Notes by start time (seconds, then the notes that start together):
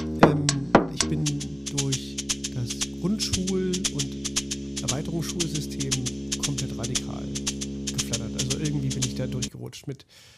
Already playing: D#2
0.23 F#2, kick
0.49 A#1, closed hi-hat
0.75 kick
1.01 D#2, closed hi-hat
1.26 C#2, cabasa
1.41 cabasa
1.67 cabasa
1.78 cabasa
1.93 cabasa
2.18 cabasa
2.30 cabasa
2.44 cabasa
2.70 cabasa
2.81 cabasa
3.22 cabasa
3.33 cabasa
3.48 cabasa
3.74 cabasa
3.85 cabasa
3.99 cabasa
4.25 cabasa
4.37 cabasa
4.51 cabasa
4.77 cabasa
4.89 cabasa
5.29 cabasa
5.40 cabasa
5.55 cabasa
5.81 cabasa
5.92 cabasa
6.06 cabasa
6.32 cabasa
6.44 cabasa
6.58 cabasa
6.84 cabasa
6.96 cabasa
7.36 cabasa
7.47 cabasa
7.62 cabasa
7.87 cabasa
7.99 cabasa
8.13 cabasa
8.39 cabasa
8.51 cabasa
8.65 cabasa
8.91 cabasa
9.02 cabasa
9.43 cabasa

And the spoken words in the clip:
ähm, ich bin durch das Grundschul- und Erweiterungsschulsystem komplett radikal geflattert. Also irgendwie bin ich da durchgerutscht mit